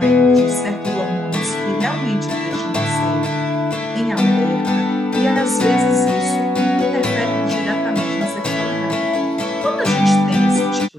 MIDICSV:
0, 0, Header, 1, 2, 480
1, 0, Start_track
1, 0, Tempo, 473560
1, 1351, Time_signature, 3, 2, 24, 8
1, 11036, End_track
2, 0, Start_track
2, 0, Title_t, "Twelve-string acoustic guitar"
2, 0, Program_c, 0, 25
2, 0, Note_on_c, 0, 40, 81
2, 0, Note_on_c, 0, 47, 83
2, 0, Note_on_c, 0, 52, 86
2, 0, Note_on_c, 0, 56, 83
2, 0, Note_on_c, 0, 59, 88
2, 0, Note_on_c, 0, 68, 86
2, 360, Note_off_c, 0, 56, 0
2, 363, Note_off_c, 0, 52, 0
2, 367, Note_on_c, 0, 52, 60
2, 372, Note_on_c, 0, 56, 67
2, 374, Note_off_c, 0, 59, 0
2, 376, Note_off_c, 0, 40, 0
2, 376, Note_off_c, 0, 68, 0
2, 378, Note_off_c, 0, 47, 0
2, 386, Note_on_c, 0, 59, 64
2, 388, Note_on_c, 0, 68, 68
2, 851, Note_off_c, 0, 56, 0
2, 853, Note_off_c, 0, 52, 0
2, 857, Note_on_c, 0, 52, 70
2, 861, Note_off_c, 0, 59, 0
2, 864, Note_on_c, 0, 56, 68
2, 869, Note_off_c, 0, 68, 0
2, 873, Note_on_c, 0, 59, 67
2, 881, Note_on_c, 0, 68, 72
2, 1341, Note_on_c, 0, 45, 74
2, 1348, Note_off_c, 0, 52, 0
2, 1348, Note_off_c, 0, 56, 0
2, 1352, Note_off_c, 0, 59, 0
2, 1352, Note_on_c, 0, 50, 85
2, 1356, Note_off_c, 0, 68, 0
2, 1356, Note_on_c, 0, 57, 81
2, 1356, Note_on_c, 0, 62, 89
2, 1360, Note_on_c, 0, 64, 93
2, 1815, Note_off_c, 0, 50, 0
2, 1827, Note_off_c, 0, 45, 0
2, 1827, Note_on_c, 0, 50, 69
2, 1833, Note_off_c, 0, 57, 0
2, 1837, Note_off_c, 0, 64, 0
2, 1837, Note_on_c, 0, 57, 67
2, 1839, Note_off_c, 0, 62, 0
2, 1843, Note_on_c, 0, 62, 72
2, 1852, Note_on_c, 0, 64, 70
2, 2305, Note_off_c, 0, 50, 0
2, 2317, Note_on_c, 0, 50, 60
2, 2323, Note_off_c, 0, 64, 0
2, 2324, Note_off_c, 0, 57, 0
2, 2328, Note_on_c, 0, 57, 70
2, 2335, Note_off_c, 0, 62, 0
2, 2339, Note_on_c, 0, 62, 71
2, 2342, Note_on_c, 0, 64, 78
2, 2530, Note_off_c, 0, 64, 0
2, 2542, Note_on_c, 0, 64, 50
2, 2548, Note_off_c, 0, 62, 0
2, 2556, Note_off_c, 0, 50, 0
2, 2560, Note_on_c, 0, 62, 48
2, 2561, Note_off_c, 0, 57, 0
2, 2576, Note_on_c, 0, 57, 46
2, 2769, Note_off_c, 0, 57, 0
2, 2774, Note_off_c, 0, 62, 0
2, 2779, Note_off_c, 0, 64, 0
2, 2780, Note_on_c, 0, 45, 82
2, 2780, Note_on_c, 0, 50, 80
2, 2781, Note_on_c, 0, 57, 88
2, 2786, Note_on_c, 0, 62, 88
2, 2791, Note_on_c, 0, 64, 83
2, 3261, Note_off_c, 0, 50, 0
2, 3268, Note_off_c, 0, 45, 0
2, 3269, Note_off_c, 0, 57, 0
2, 3271, Note_off_c, 0, 62, 0
2, 3273, Note_on_c, 0, 50, 61
2, 3274, Note_off_c, 0, 64, 0
2, 3281, Note_on_c, 0, 57, 64
2, 3290, Note_on_c, 0, 62, 66
2, 3299, Note_on_c, 0, 64, 77
2, 3744, Note_off_c, 0, 50, 0
2, 3755, Note_off_c, 0, 57, 0
2, 3756, Note_on_c, 0, 50, 64
2, 3764, Note_off_c, 0, 62, 0
2, 3765, Note_off_c, 0, 64, 0
2, 3767, Note_on_c, 0, 57, 70
2, 3777, Note_on_c, 0, 62, 71
2, 3777, Note_on_c, 0, 64, 70
2, 4222, Note_off_c, 0, 50, 0
2, 4225, Note_off_c, 0, 62, 0
2, 4226, Note_on_c, 0, 55, 83
2, 4227, Note_off_c, 0, 57, 0
2, 4231, Note_on_c, 0, 59, 79
2, 4237, Note_on_c, 0, 62, 92
2, 4238, Note_off_c, 0, 64, 0
2, 4242, Note_on_c, 0, 69, 90
2, 4697, Note_off_c, 0, 55, 0
2, 4710, Note_on_c, 0, 55, 64
2, 4718, Note_off_c, 0, 62, 0
2, 4721, Note_off_c, 0, 69, 0
2, 4724, Note_off_c, 0, 59, 0
2, 4728, Note_on_c, 0, 59, 62
2, 4733, Note_on_c, 0, 62, 71
2, 4741, Note_on_c, 0, 69, 71
2, 5182, Note_off_c, 0, 55, 0
2, 5186, Note_off_c, 0, 59, 0
2, 5194, Note_on_c, 0, 55, 66
2, 5198, Note_on_c, 0, 59, 69
2, 5202, Note_off_c, 0, 62, 0
2, 5204, Note_off_c, 0, 69, 0
2, 5214, Note_on_c, 0, 62, 67
2, 5216, Note_on_c, 0, 69, 77
2, 5416, Note_off_c, 0, 69, 0
2, 5428, Note_on_c, 0, 69, 51
2, 5433, Note_off_c, 0, 62, 0
2, 5436, Note_off_c, 0, 55, 0
2, 5438, Note_off_c, 0, 59, 0
2, 5446, Note_on_c, 0, 62, 48
2, 5456, Note_on_c, 0, 59, 44
2, 5670, Note_off_c, 0, 59, 0
2, 5673, Note_on_c, 0, 47, 82
2, 5674, Note_off_c, 0, 69, 0
2, 5676, Note_on_c, 0, 54, 82
2, 5680, Note_off_c, 0, 62, 0
2, 5682, Note_on_c, 0, 59, 91
2, 5684, Note_on_c, 0, 61, 87
2, 5689, Note_on_c, 0, 66, 87
2, 6138, Note_off_c, 0, 54, 0
2, 6151, Note_off_c, 0, 59, 0
2, 6151, Note_on_c, 0, 54, 67
2, 6156, Note_off_c, 0, 47, 0
2, 6163, Note_on_c, 0, 59, 72
2, 6164, Note_off_c, 0, 61, 0
2, 6164, Note_off_c, 0, 66, 0
2, 6168, Note_on_c, 0, 61, 69
2, 6176, Note_on_c, 0, 66, 74
2, 6631, Note_off_c, 0, 54, 0
2, 6641, Note_off_c, 0, 59, 0
2, 6643, Note_on_c, 0, 54, 77
2, 6647, Note_off_c, 0, 66, 0
2, 6651, Note_on_c, 0, 59, 76
2, 6657, Note_off_c, 0, 61, 0
2, 6661, Note_on_c, 0, 61, 72
2, 6666, Note_on_c, 0, 66, 75
2, 6867, Note_off_c, 0, 66, 0
2, 6879, Note_on_c, 0, 66, 56
2, 6881, Note_off_c, 0, 54, 0
2, 6885, Note_off_c, 0, 59, 0
2, 6885, Note_off_c, 0, 61, 0
2, 6897, Note_on_c, 0, 61, 50
2, 6906, Note_on_c, 0, 59, 47
2, 7118, Note_off_c, 0, 61, 0
2, 7119, Note_off_c, 0, 66, 0
2, 7126, Note_on_c, 0, 45, 86
2, 7129, Note_off_c, 0, 59, 0
2, 7129, Note_on_c, 0, 52, 90
2, 7130, Note_on_c, 0, 61, 96
2, 7133, Note_on_c, 0, 57, 98
2, 7140, Note_on_c, 0, 64, 99
2, 7584, Note_off_c, 0, 52, 0
2, 7597, Note_off_c, 0, 57, 0
2, 7597, Note_on_c, 0, 52, 65
2, 7600, Note_off_c, 0, 61, 0
2, 7602, Note_off_c, 0, 45, 0
2, 7609, Note_off_c, 0, 64, 0
2, 7609, Note_on_c, 0, 57, 69
2, 7612, Note_on_c, 0, 61, 76
2, 7622, Note_on_c, 0, 64, 78
2, 8051, Note_off_c, 0, 52, 0
2, 8063, Note_on_c, 0, 52, 73
2, 8066, Note_off_c, 0, 57, 0
2, 8066, Note_off_c, 0, 61, 0
2, 8077, Note_off_c, 0, 64, 0
2, 8078, Note_on_c, 0, 57, 74
2, 8078, Note_on_c, 0, 61, 80
2, 8090, Note_on_c, 0, 64, 81
2, 8309, Note_off_c, 0, 64, 0
2, 8310, Note_off_c, 0, 52, 0
2, 8318, Note_off_c, 0, 57, 0
2, 8318, Note_off_c, 0, 61, 0
2, 8321, Note_on_c, 0, 64, 55
2, 8333, Note_on_c, 0, 61, 50
2, 8343, Note_on_c, 0, 57, 42
2, 8557, Note_off_c, 0, 57, 0
2, 8557, Note_on_c, 0, 45, 83
2, 8559, Note_off_c, 0, 64, 0
2, 8560, Note_off_c, 0, 61, 0
2, 8564, Note_on_c, 0, 52, 88
2, 8569, Note_on_c, 0, 57, 97
2, 8572, Note_on_c, 0, 61, 88
2, 8574, Note_on_c, 0, 64, 99
2, 9007, Note_off_c, 0, 52, 0
2, 9020, Note_on_c, 0, 52, 67
2, 9027, Note_off_c, 0, 57, 0
2, 9027, Note_off_c, 0, 61, 0
2, 9036, Note_off_c, 0, 45, 0
2, 9036, Note_off_c, 0, 64, 0
2, 9039, Note_on_c, 0, 57, 70
2, 9039, Note_on_c, 0, 61, 74
2, 9049, Note_on_c, 0, 64, 79
2, 9245, Note_off_c, 0, 64, 0
2, 9257, Note_on_c, 0, 64, 54
2, 9258, Note_off_c, 0, 61, 0
2, 9267, Note_off_c, 0, 52, 0
2, 9269, Note_off_c, 0, 57, 0
2, 9270, Note_on_c, 0, 61, 49
2, 9282, Note_on_c, 0, 57, 48
2, 9506, Note_off_c, 0, 64, 0
2, 9510, Note_on_c, 0, 52, 76
2, 9513, Note_off_c, 0, 57, 0
2, 9513, Note_off_c, 0, 61, 0
2, 9525, Note_on_c, 0, 57, 75
2, 9529, Note_on_c, 0, 61, 78
2, 9534, Note_on_c, 0, 64, 82
2, 9730, Note_off_c, 0, 64, 0
2, 9742, Note_on_c, 0, 64, 52
2, 9746, Note_off_c, 0, 61, 0
2, 9752, Note_off_c, 0, 52, 0
2, 9756, Note_off_c, 0, 57, 0
2, 9758, Note_on_c, 0, 61, 50
2, 9768, Note_on_c, 0, 57, 48
2, 9981, Note_on_c, 0, 50, 80
2, 9983, Note_on_c, 0, 43, 83
2, 9988, Note_off_c, 0, 64, 0
2, 9989, Note_on_c, 0, 55, 88
2, 9992, Note_off_c, 0, 57, 0
2, 9995, Note_off_c, 0, 61, 0
2, 9995, Note_on_c, 0, 67, 93
2, 9997, Note_on_c, 0, 59, 89
2, 9999, Note_on_c, 0, 62, 94
2, 10449, Note_off_c, 0, 55, 0
2, 10461, Note_on_c, 0, 55, 73
2, 10462, Note_off_c, 0, 59, 0
2, 10467, Note_off_c, 0, 50, 0
2, 10467, Note_off_c, 0, 62, 0
2, 10467, Note_off_c, 0, 67, 0
2, 10468, Note_off_c, 0, 43, 0
2, 10474, Note_on_c, 0, 59, 75
2, 10479, Note_on_c, 0, 62, 74
2, 10479, Note_on_c, 0, 67, 76
2, 10685, Note_off_c, 0, 67, 0
2, 10697, Note_on_c, 0, 67, 58
2, 10701, Note_off_c, 0, 62, 0
2, 10707, Note_off_c, 0, 55, 0
2, 10709, Note_off_c, 0, 59, 0
2, 10713, Note_on_c, 0, 62, 49
2, 10721, Note_on_c, 0, 59, 48
2, 10728, Note_on_c, 0, 55, 48
2, 10931, Note_off_c, 0, 55, 0
2, 10934, Note_off_c, 0, 59, 0
2, 10943, Note_on_c, 0, 55, 75
2, 10944, Note_off_c, 0, 62, 0
2, 10945, Note_off_c, 0, 67, 0
2, 10946, Note_on_c, 0, 59, 76
2, 10956, Note_on_c, 0, 62, 83
2, 10962, Note_on_c, 0, 67, 79
2, 11036, Note_off_c, 0, 55, 0
2, 11036, Note_off_c, 0, 59, 0
2, 11036, Note_off_c, 0, 62, 0
2, 11036, Note_off_c, 0, 67, 0
2, 11036, End_track
0, 0, End_of_file